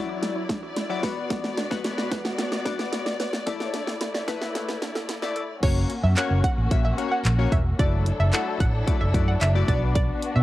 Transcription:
Already playing: string section F#2 F#3 E4 D5, synth keys F#3 E4 D5
0.09 synth arpeggio sound D6
0.22 synth arpeggio sound F#3, snare, closed hi-hat
0.36 synth arpeggio sound E4
0.49 synth arpeggio sound D4, kick, snare, closed hi-hat
0.63 synth arpeggio sound F#4
0.76 synth arpeggio sound E4, snare, closed hi-hat
0.90 synth keys F#3 E4 D5, synth arpeggio sound F#5
1.03 string section B2 B3 F#4, synth keys B3 F#4 D5, synth arpeggio sound B4, kick, snare, open hi-hat
1.30 synth arpeggio sound B3, kick, snare, closed hi-hat
1.44 snare
1.57 synth arpeggio sound D4, snare, closed hi-hat
1.71 synth keys B3 F#4 B4, kick, snare
1.84 synth arpeggio sound F#4, snare, closed hi-hat
1.98 synth arpeggio sound D5, snare
2.11 synth arpeggio sound B4, kick, snare, closed hi-hat
2.25 synth arpeggio sound F#5, snare
2.38 synth arpeggio sound B3, snare, closed hi-hat
2.52 synth arpeggio sound F#4, snare
2.65 synth keys B3 F#4 D5, synth arpeggio sound D4, kick, snare, closed hi-hat
2.79 synth arpeggio sound B4, snare
2.93 synth arpeggio sound F#4, snare, closed hi-hat
3.06 synth arpeggio sound D5, snare
3.20 synth arpeggio sound B4, snare, open hi-hat
3.33 snare
3.46 string section A2 A3 E4, synth keys A3 E4 D5, synth arpeggio sound A3, kick, snare, closed hi-hat
3.60 snare
3.74 synth arpeggio sound D4, snare, closed hi-hat
3.87 snare
4.01 synth arpeggio sound E4, snare, closed hi-hat
4.14 synth arpeggio sound D5, snare
4.28 synth keys A3 E4 B4, synth arpeggio sound A4, kick, snare, closed hi-hat
4.42 synth arpeggio sound E5, snare
4.55 synth arpeggio sound A3, snare, closed hi-hat
4.69 synth arpeggio sound E4, snare
4.82 synth arpeggio sound D4, snare, closed hi-hat
4.95 synth arpeggio sound A4, snare
5.09 synth arpeggio sound E4, snare, closed hi-hat
5.22 synth keys A3 E4 D5, synth arpeggio sound D5, snare
5.36 synth arpeggio sound A4, closed hi-hat
5.63 fingered electric bass F#1, synth keys A#3 C#4 F#4 C#5, string section A#3 C#4 F#4, synth pluck C#5, kick, closed hi-hat, crash
5.90 closed hi-hat
6.03 fingered electric bass F#2, synth pluck E5
6.17 synth keys A#3 C#4 F#4 C#5, synth pluck F#5, clap, closed hi-hat
6.31 fingered electric bass F#1
6.44 synth pluck F#5, kick, closed hi-hat
6.58 fingered electric bass A1
6.71 fingered electric bass A#1, synth keys A#3 C#4 F#4 E5, kick, closed hi-hat
6.85 synth pluck E5
6.98 synth keys A#3 C#4 F#4 C#5, closed hi-hat
7.12 synth pluck F#5
7.25 fingered electric bass A#1, clap, closed hi-hat
7.38 synth keys A#3 C#4 F#4 C#5
7.52 fingered electric bass E1, synth pluck E5, kick, closed hi-hat
7.79 fingered electric bass F#1, string section F#3 D4 E4 A4, synth keys A3 E4 F#4 D5, synth pluck D5, kick, closed hi-hat
8.06 closed hi-hat
8.20 fingered electric bass F#1, synth pluck E5
8.33 synth keys A3 E4 F#4 A4, synth pluck F#5, clap, closed hi-hat
8.60 fingered electric bass A1, synth pluck F#5, kick, closed hi-hat
8.87 synth keys A3 E4 F#4 D5, kick, closed hi-hat
9.01 fingered electric bass F#1, synth pluck E5
9.14 fingered electric bass F#2, synth keys A3 E4 F#4 D5, kick, closed hi-hat
9.28 synth pluck F#5
9.41 fingered electric bass F#1, synth pluck E5, clap, closed hi-hat
9.55 synth keys A3 E4 F#4 D5
9.68 fingered electric bass B1, synth keys B3 D4 F#4 D5, string section B3 F#4, synth pluck D5, kick, closed hi-hat
9.95 synth pluck D5, kick, closed hi-hat
10.22 closed hi-hat
10.36 fingered electric bass B2, synth pluck E5

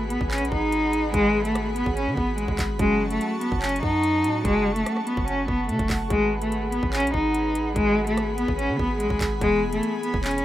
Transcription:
Already playing: 808-style bass G#1, synth keys F#4 G#4 B4, analog synth pad G#4 F#5 B5
0.10 cello B3, closed hi-hat
0.21 808-style bass G#1, kick
0.31 cello C#4, clap, closed hi-hat
0.38 808-style bass B1, closed hi-hat
0.45 closed hi-hat
0.52 808-style bass G#1, cello D#4, kick
0.72 closed hi-hat
0.93 808-style bass A1, closed hi-hat
1.04 808-style bass G#1
1.14 808-style bass G#1, cello G#3, kick, closed hi-hat
1.45 cello A3, closed hi-hat
1.55 cross-stick, closed hi-hat
1.76 cello B3, closed hi-hat
1.86 808-style bass G#1, kick
1.96 cello C#4, closed hi-hat
2.07 808-style bass D#3
2.17 808-style bass G#1, cello B3, kick
2.38 808-style bass A1, cello G#3, closed hi-hat
2.48 808-style bass G#1, kick
2.59 808-style bass G#1, kick, clap, closed hi-hat
2.77 808-style bass F#1, synth keys F#3 C#4 F#4, cello G#3, analog synth pad F#5 A5 C#6, kick, closed hi-hat
3.10 cello A3, closed hi-hat
3.21 closed hi-hat
3.41 cello B3, closed hi-hat
3.52 808-style bass F#1, kick
3.62 cello C#4, clap, closed hi-hat
3.69 closed hi-hat
3.76 closed hi-hat
3.83 808-style bass F#2, cello D#4, kick
4.03 closed hi-hat
4.24 808-style bass A2, closed hi-hat
4.45 808-style bass F#1, cello G#3, kick, closed hi-hat
4.76 cello A3, closed hi-hat
4.86 cross-stick, closed hi-hat
4.97 cross-stick
5.07 cello B3, closed hi-hat
5.17 808-style bass F#1, kick
5.28 cello C#4, closed hi-hat
5.48 808-style bass F#1, cello B3, kick
5.69 808-style bass C#3, cello A3, closed hi-hat
5.79 808-style bass F#1, kick, closed hi-hat
5.90 808-style bass F#1, kick, clap, open hi-hat
6.08 808-style bass G#1, cello G#3, synth keys F#4 G#4 B4, analog synth pad G#4 B5, kick, closed hi-hat
6.41 cello A3, closed hi-hat
6.52 closed hi-hat
6.72 cello B3, closed hi-hat
6.83 808-style bass G#1, kick
6.93 cello C#4, clap, closed hi-hat
7.00 808-style bass B1, closed hi-hat
7.07 closed hi-hat
7.14 808-style bass G#1, cello D#4, kick
7.35 closed hi-hat
7.55 808-style bass A1, closed hi-hat
7.66 808-style bass G#1
7.76 808-style bass G#1, cello G#3, kick, closed hi-hat
8.07 cello A3, closed hi-hat
8.17 cross-stick, closed hi-hat
8.38 cello B3, closed hi-hat
8.48 808-style bass G#1, kick
8.59 cello C#4, closed hi-hat
8.69 808-style bass D#3
8.79 808-style bass G#1, cello B3, kick
9.00 808-style bass A1, cello G#3, closed hi-hat
9.10 808-style bass G#1, kick
9.21 808-style bass G#1, kick, clap, closed hi-hat
9.39 808-style bass E1, synth keys E3 B3 G#4, cello G#3, analog synth pad G#5, kick, closed hi-hat
9.73 cello A3, closed hi-hat
9.83 closed hi-hat
10.03 cello B3, closed hi-hat
10.14 808-style bass E1, kick
10.24 cello C#4, clap, closed hi-hat
10.31 closed hi-hat
10.38 closed hi-hat

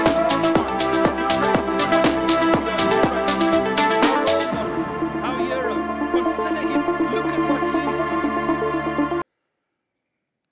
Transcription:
Already playing: string section E3 A3 C#4, analog synth lead E4
0.05 analog synth bass A1, synth arpeggio sound E4 E5, kick, snare, shekere
0.19 synth arpeggio sound E4 E5
0.30 analog synth bass A1, synth arpeggio sound C#4 C#5, open hi-hat, ride, shekere
0.43 synth arpeggio sound E4 E5, shekere
0.55 string section C3 G3 E4, synth arpeggio sound E4 E5, analog synth lead G4, kick, mid tom, shekere
0.68 synth arpeggio sound A4 A5, open hi-hat
0.80 analog synth bass C2, synth arpeggio sound E4 E5, open hi-hat, ride, shekere
0.93 synth arpeggio sound E4 E5, shekere
1.05 synth arpeggio sound D4 D5, kick, shekere
1.18 synth arpeggio sound E4 E5
1.30 analog synth bass C2, synth arpeggio sound E4 E5, mid tom, open hi-hat, ride, shekere
1.42 synth arpeggio sound A4 A5, shekere
1.54 synth arpeggio sound E4 E5, kick, shekere
1.67 synth arpeggio sound E4 E5
1.79 analog synth bass G1, synth arpeggio sound D4 D5, open hi-hat, ride, shekere
1.92 synth arpeggio sound E4 E5, shekere
2.04 analog synth bass C2, synth arpeggio sound E4 E5, analog synth lead E4, kick, snare, mid tom, shekere
2.17 synth arpeggio sound A4 A5
2.29 analog synth bass C2, synth arpeggio sound E4 E5, open hi-hat, ride, shekere
2.41 synth arpeggio sound E4 E5, shekere
2.53 synth arpeggio sound D4 D5, kick, shekere
2.66 synth arpeggio sound E4 E5
2.78 analog synth bass A#1, synth arpeggio sound E4 E5, analog synth lead G4, mid tom, open hi-hat, ride, shekere
2.91 synth arpeggio sound A4 A5, shekere
3.03 synth arpeggio sound E4 E5, kick, shekere
3.16 synth arpeggio sound E4 E5
3.28 analog synth bass C2, synth arpeggio sound D4 D5, open hi-hat, ride, shekere
3.40 synth arpeggio sound E4 E5, open hi-hat, shekere
3.52 synth arpeggio sound E4 E5, mid tom, shekere
3.65 synth arpeggio sound A4 A5
3.77 synth arpeggio sound D4 D5, analog synth lead A4, open hi-hat, ride, shekere
3.90 synth arpeggio sound E4 E5, shekere
4.02 synth arpeggio sound A#4 A#5, snare, shekere
4.15 synth arpeggio sound D4 D5
4.27 synth arpeggio sound E4 E5, mid tom, open hi-hat, ride, shekere
4.40 synth arpeggio sound E4 E5, shekere
4.52 analog synth bass D2, string section D3 A3 F4, synth arpeggio sound D4, crash, impact
4.65 synth arpeggio sound F4
4.77 synth arpeggio sound E4
4.90 synth arpeggio sound A4
5.02 synth arpeggio sound E4
5.15 synth arpeggio sound E4
5.27 synth arpeggio sound D4
5.39 synth arpeggio sound F4
5.51 synth arpeggio sound E4
5.64 synth arpeggio sound A4
5.76 synth arpeggio sound E4
5.89 synth arpeggio sound E4
6.01 synth arpeggio sound D4
6.14 synth arpeggio sound F4
6.26 synth arpeggio sound E4
6.38 synth arpeggio sound A4
6.51 synth arpeggio sound E4
6.63 synth arpeggio sound E4
6.75 synth arpeggio sound D4
6.88 synth arpeggio sound F4
7.00 synth arpeggio sound E4
7.13 synth arpeggio sound A4
7.25 synth arpeggio sound E4
7.37 synth arpeggio sound E4
7.49 synth arpeggio sound D4
7.62 synth arpeggio sound F4
7.74 synth arpeggio sound E4
7.87 synth arpeggio sound A4
7.99 synth arpeggio sound E4
8.12 synth arpeggio sound E4
8.24 synth arpeggio sound D4
8.37 synth arpeggio sound F4
8.49 synth arpeggio sound E4
8.61 synth arpeggio sound A4
8.74 synth arpeggio sound E4
8.86 synth arpeggio sound E4
8.98 synth arpeggio sound D4
9.11 synth arpeggio sound F4

